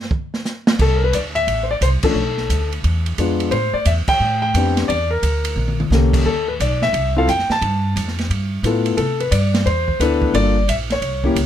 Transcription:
0.11 kick
0.34 snare
0.45 snare, hi-hat pedal
0.67 snare
0.79 C2 A4, kick, crash
0.96 A#4
1.04 B4
1.13 D2 D5, kick, hi-hat pedal, ride
1.35 E5, ride
1.47 A1, kick, ride
1.63 C5
1.71 D5
1.81 C2 C5, kick, hi-hat pedal, ride
2.03 F3 A3 C#4 D4 A4, muted upright bass stroke, kick, crash
2.14 B1
2.37 snare
2.50 D2, kick, hi-hat pedal, ride
2.72 ride
2.84 E2, kick, ride
3.06 ride
3.18 F2 G#3 B3 D4 F4, kick, hi-hat pedal, ride
3.40 ride
3.51 A2 C5, kick, ride
3.74 D5, muted upright bass stroke
3.85 E2 E5, kick, hi-hat pedal, ride
4.08 G5, muted upright bass stroke, kick, crash
4.20 A2
4.42 G5
4.54 F2 B3 C4 D4 G4, kick, hi-hat pedal, ride
4.77 snare, ride
4.88 E2 D5, kick, ride
5.11 A#4
5.23 D2, kick, hi-hat pedal, ride
5.45 ride
5.56 A#1, mid tom
5.68 mid tom
5.80 mid tom
5.90 C2 A#3 C#4 G4 A4, snare, hi-hat pedal
6.13 kick, crash
6.25 D2 A4, kick
6.48 B4
6.60 B1 D5, kick, hi-hat pedal, ride
6.82 E5, snare
6.93 C2, kick, ride
7.17 C4 E4 F4 A4 F5
7.27 F2 G5, kick, hi-hat pedal, ride
7.39 snare
7.49 A5, muted upright bass stroke, snare
7.61 G2, kick, ride
7.96 F2, kick, hi-hat pedal, ride
8.08 snare
8.19 snare, ride
8.30 G2, kick, ride
8.63 A2 B3 E4 F4 A4, kick, hi-hat pedal, ride
8.86 ride
8.97 C3 A4, kick, ride
9.20 B4, ride
9.31 G2 D5, kick, hi-hat pedal, ride
9.54 snare, ride
9.66 E2 C5, kick, ride
9.88 kick
10.00 D2 B3 D4 E4 A4 B4, kick, hi-hat pedal, ride
10.22 kick
10.33 G1 A#3 D4 F4 A4 D5, kick, ride
10.68 A#1 E5, kick, hi-hat pedal, ride
10.90 C#5, snare, ride
11.02 C2, kick, ride
11.24 A#3 C#4 E4 G4, kick
11.35 C#2, kick, hi-hat pedal, ride

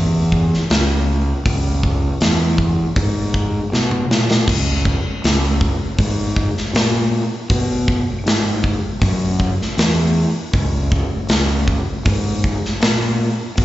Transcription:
Already playing: E2
0.32 kick
0.54 snare
0.70 C#2, snare, open hi-hat
1.46 C#2, kick, open hi-hat
1.83 kick
2.21 E2, snare, open hi-hat
2.58 kick
2.96 G#2, kick, open hi-hat
3.34 kick
3.72 B2, snare
3.91 mid tom
4.11 A#2, snare
4.31 snare
4.48 C#2, kick, crash
4.85 kick
5.24 C#2, snare, open hi-hat
5.61 kick
5.99 G#2, kick, open hi-hat
6.36 kick
6.57 snare
6.74 A#2, snare, open hi-hat
7.50 B2, kick, open hi-hat
7.88 kick
8.26 G#2, snare, open hi-hat
8.64 kick
9.02 F#2, kick, open hi-hat
9.40 kick
9.61 snare
9.77 E2, snare, open hi-hat
10.53 C#2, kick, open hi-hat
10.92 kick
11.29 C#2, snare, open hi-hat
11.68 kick
12.05 G#2, kick, open hi-hat
12.44 kick
12.65 snare
12.81 A#2, snare, open hi-hat
13.57 B2, kick, open hi-hat

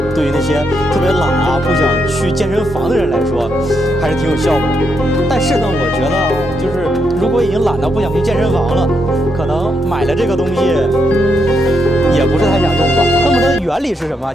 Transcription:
Already playing: F1 D#4 G#4 F6
0.00 C5
0.34 C4 A#4
0.71 G#4
0.90 C4 G4
1.08 G#4 F6
1.27 C4
1.46 F4 C5
1.65 C4 D#5
1.83 G#4
2.01 G4
2.20 C4
2.58 G#4
2.76 C4 F4
2.94 F4 G#4
3.13 F1 C4 G#4
3.32 F4
3.50 C4 C#5
3.68 G#4 C5 G6
3.98 C5
4.05 C4 A#4
4.25 D#4
4.43 G#4
4.62 C4
4.80 G#4 A#4
4.98 C4 C5
5.18 F4
5.36 C4 F5
5.55 G#4
5.65 C#5
5.73 D#5
5.93 C4 G#5
6.01 C5
6.11 D#5
6.30 G#4 C5
6.49 C4
6.67 G#4
6.85 F1 C4 F4
7.04 F4
7.22 C4 G4
7.41 G#4
7.59 G#4
7.78 C4
7.97 A#5
8.15 G#4
8.34 C4 A#4
8.52 G#4
8.71 C4
8.89 F4
9.08 C4 G#4
9.26 G#4
9.44 F4
9.64 C4
10.01 G#4
10.19 C4
10.38 G#4
10.56 F1 C4 G#4
10.75 F4 G4
10.94 C4 C#5
11.11 G#3 C5 G#6
11.47 C4 A#4
11.66 F4 C5
11.86 G#4
12.03 C4 D#4
12.23 G#4
12.40 C4 F5
12.60 F4
12.78 C4 G4
12.97 F4 G#4
13.34 C4 G#6

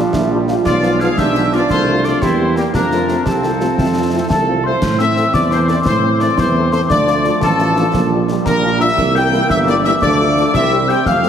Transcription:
Already playing: F3 G3 F4
0.13 A#1 E4, concert bass drum, snare
0.31 G3 D4 F4
0.48 G3 D4 F4, snare
0.65 B1 F3 G#3 F4 D5 D6, concert bass drum, snare, crash
0.83 F3 B3 F4, snare
1.00 F3 B3 F4 G#4 F5 F6, snare
1.17 B1 D4 G4 E5 E6, concert bass drum, snare
1.35 F3 B3 F4, snare
1.52 F3 B3 F4 D5 D6, snare
1.69 C2 A3 F4 C5 C6, concert bass drum, snare
1.88 F3 A3 F4
2.04 F3 A3 F4 D5 D6, snare
2.21 E2 G3 A#3 E4 G4 C5 C6, concert bass drum, snare
2.39 G3 A#3 C4
2.56 G3 A#3 C4 G4 G5, snare
2.74 F2 F3 C4 D4 F4 A#4 A#5, concert bass drum, snare
2.91 F3 A3 C4, snare
3.09 F3 A3 C4, snare
3.26 C2 C4 G4 A4 A5, concert bass drum, snare
3.43 F3 A3 C4, snare
3.60 F3 A3 C4 F4, snare
3.78 F2 E4, concert bass drum, snare
3.95 F3 A3 C4 F4
4.13 F3 A3 C4 E4
4.30 C2 A4 A5, concert bass drum, snare
4.47 F3 A3 C4 F4
4.64 F3 A3 C4 E4 C5 C6
4.81 A2 E3 C4, concert bass drum, snare, crash
4.99 A3 C4 E5 E6, snare
5.16 A3 C4, snare
5.34 E2 D5 D6, concert bass drum, snare
5.51 A3 C4 C5 C6, snare
5.68 A3 C4 D5 D6, snare
5.85 A2 C5 C6, concert bass drum, snare
6.03 A3 C4
6.20 A3 C4 D5 D6, snare
6.37 E2 C5 C6, concert bass drum, snare
6.55 A3 C4
6.72 A3 C4 C5 C6, snare
6.89 D2 F3 A3 D5 D6, concert bass drum, snare
7.07 A3 D4 F4, snare
7.24 A3 D4 F4, snare
7.41 A1 A4 A5, concert bass drum, snare
7.59 A3 D4 F4, snare
7.76 A3 D4 F4, snare
7.93 A#1 G3, concert bass drum, snare
8.11 G3 D4 F4
8.28 G3 D4 F4, snare
8.45 A#1 A#4 A#5, concert bass drum, snare
8.63 G3 D4 F4
8.80 G3 D4 F4 E5 E6, snare
8.98 C2 E3 A#3, concert bass drum, snare, crash
9.15 G3 A#3 E4 G5 G6, snare
9.32 G3 A#3 E4, snare
9.50 G1 E5 E6, concert bass drum, snare
9.67 G3 A#3 E4 D5 D6, snare
9.84 G3 A#3 E4 E5 E6, snare
10.02 D2 F3 A3 D5 D6, concert bass drum, snare
10.20 F3 A3 D4
10.36 F3 A3 D4, snare
10.54 C2 G3 C4 E5 E6, concert bass drum, snare
10.71 G3 C4 G4
10.88 G3 C4 G4 G5 G6, snare
11.06 F2 A3 C4 F5 F6, concert bass drum, snare
11.23 A3 C4 F4, snare

